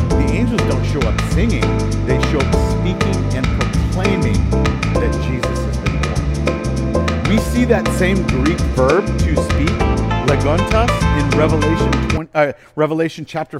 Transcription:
Already playing: A3
0.10 A1 C3 E3 G3 C4 E4 A4, kick, low conga, shaker
0.28 high conga, shaker
0.58 G1 G3 C4 E4 A4, finger snap, cross-stick, high conga, shaker
0.71 shaker
0.88 high conga, shaker
1.01 A1, finger snap, kick, cross-stick, high conga, low conga
1.18 finger snap, cross-stick, shaker
1.31 A1, kick, low conga, shaker
1.50 shaker
1.61 G3 C4 E4 A4, finger snap, cross-stick, high conga, shaker
1.79 G1, shaker
1.92 high conga, shaker
2.09 C2 G3 C4 E4 A4, shaker
2.23 finger snap, cross-stick, high conga
2.40 E1, finger snap, cross-stick, shaker
2.52 A1 G3 C4 D4 E4 A4, kick, low conga, shaker
2.70 high conga, shaker
3.00 G1 G3 C4 E4 A4, finger snap, cross-stick, high conga, shaker
3.13 shaker
3.31 high conga, shaker
3.43 A1, finger snap, kick, cross-stick, high conga, low conga
3.61 finger snap, cross-stick, shaker
3.73 A1, kick, low conga, shaker
3.92 shaker
4.04 G3 C4 E4 A4, finger snap, cross-stick, high conga, shaker
4.22 G1, shaker
4.34 kick, high conga, shaker
4.52 C2 G3 C4 E4 A4, shaker
4.65 finger snap, kick, cross-stick, high conga
4.82 A1, finger snap, cross-stick, shaker
4.95 D2 D3 F3 A3 C4 D4 E4 F4 C5, kick, low conga, shaker
5.12 high conga, shaker
5.43 C2 F3 D4 E4 C5, finger snap, cross-stick, high conga, shaker
5.55 shaker
5.73 high conga, shaker
5.86 D2, finger snap, kick, cross-stick, high conga, low conga
6.03 finger snap, cross-stick, shaker
6.16 D2, kick, low conga, shaker
6.34 shaker
6.46 F3 D4 E4 C5, finger snap, cross-stick, high conga, shaker
6.64 C2, shaker
6.77 high conga, shaker
6.94 E2 F3 D4 E4 C5, shaker
7.08 finger snap, cross-stick, high conga
7.25 A1, finger snap, cross-stick, shaker
7.37 F3 D4 E4 C5, kick, low conga, shaker
7.55 high conga, shaker
7.85 C2 F3 D4 E4 C5, finger snap, cross-stick, high conga, shaker
7.98 shaker
8.15 high conga, shaker
8.28 D2, finger snap, kick, cross-stick, high conga, low conga, shaker
8.46 finger snap, cross-stick, shaker
8.58 kick, low conga, shaker
8.76 D2, shaker
8.89 F3 D4 E4 C5, finger snap, cross-stick, high conga, shaker
9.07 C2, shaker
9.19 E2, kick, high conga, shaker
9.36 F3 D4 E4 C5, shaker
9.49 E1, finger snap, kick, cross-stick, high conga, shaker
9.67 finger snap, cross-stick, shaker
9.80 A1 C3 E3 G3 A3 C4 E4 G4 A4, kick, low conga, shaker
9.97 high conga, shaker
10.11 F4 A4
10.27 G1 G3 C4 E4 A4, finger snap, cross-stick, high conga, shaker
10.40 shaker
10.58 A4 C5, high conga, shaker
10.71 A1, finger snap, kick, cross-stick, high conga, low conga
10.88 B4 D5, finger snap, cross-stick, shaker
11.01 A1 A4 C5, kick, low conga, shaker
11.19 shaker
11.31 G3 C4 E4 A4, finger snap, cross-stick, high conga, shaker
11.49 G1, shaker
11.61 A4 C5, high conga, shaker
11.79 C2 G3 C4 E4 A4, shaker
11.93 finger snap, cross-stick, high conga
12.09 E1, finger snap, cross-stick, shaker

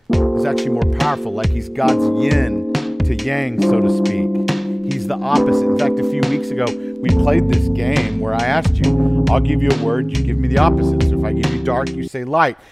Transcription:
0.09 A#3 F4 G4 A4, kick
0.14 C5, closed hi-hat
0.58 closed hi-hat
0.82 kick
1.00 snare, closed hi-hat
1.44 kick, closed hi-hat
1.83 A#3 C#4 D#4 G#4
1.88 C5, closed hi-hat
2.31 kick, closed hi-hat
2.75 snare, closed hi-hat
3.00 kick
3.19 closed hi-hat
3.58 G3 D4 E4 F4
3.62 C5, closed hi-hat
4.06 closed hi-hat
4.48 snare, closed hi-hat
4.91 closed hi-hat
5.33 A3 C4 D4, closed hi-hat
5.37 G4 B4
5.79 closed hi-hat
6.23 snare, closed hi-hat
6.67 closed hi-hat
7.06 G1 F3 A#3 C4, kick, closed hi-hat
7.12 A4
7.53 kick, closed hi-hat
7.96 snare, closed hi-hat
8.39 closed hi-hat
8.64 G1, kick, closed hi-hat
8.80 A#1 D#3 C4 C#4, closed hi-hat
8.86 G#4
9.27 A#1, kick, closed hi-hat
9.70 snare, closed hi-hat
10.14 C2, closed hi-hat
10.56 D2 F3 C4 E4, kick, closed hi-hat
10.61 F#4
10.68 G4
11.01 kick, closed hi-hat
11.43 snare, closed hi-hat
11.87 closed hi-hat

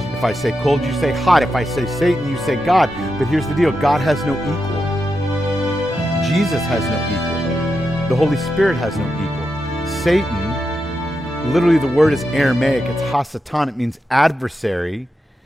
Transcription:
Already playing: B1 B2 B3 D4 D5 F#5
0.34 F#3 D4
0.72 B3 D4 F#4 C#5
1.10 B3 D4
1.48 B2 D4 F#4 B4 F#5
1.86 F#3 E5
2.23 A1 A2 D4 F#4 C#5 F#5
2.60 A4 D5
2.97 G1 G2 B3 D4 G4 G5
3.35 D3 E4
3.72 D4 G4 B4 G5
4.09 D5
4.46 G2 D4 G4 B4
4.83 D3
5.20 B3 D4 G4 B4 G5
5.58 D5
5.96 E1 E2 E3 B3 E4 E5 G5
6.35 B3
6.71 E4 G4 D5
7.08 E5
7.45 E3 G4 B4 C#5
7.82 B3
8.18 B3 E4 G4 B4 G5
8.57 E5
8.78 G4
8.95 D2 D3 D4 E4 A4 A5
9.34 A3
9.70 F#2 E4
10.09 E5
10.47 E2 D3 E4 D5
10.85 A3
11.24 D2 D4 E4 A4 A5
11.64 E5
12.04 B1 B2 D4 F#4 D5 B5
12.43 F#3
12.80 B3 F#4 C#5

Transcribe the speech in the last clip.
If I say cold, you say hot. If I say Satan, you say God. But here's the deal God has no equal. Jesus has no equal. The Holy Spirit has no equal. Satan, literally the word is Aramaic, it's hasatan, it means adversary,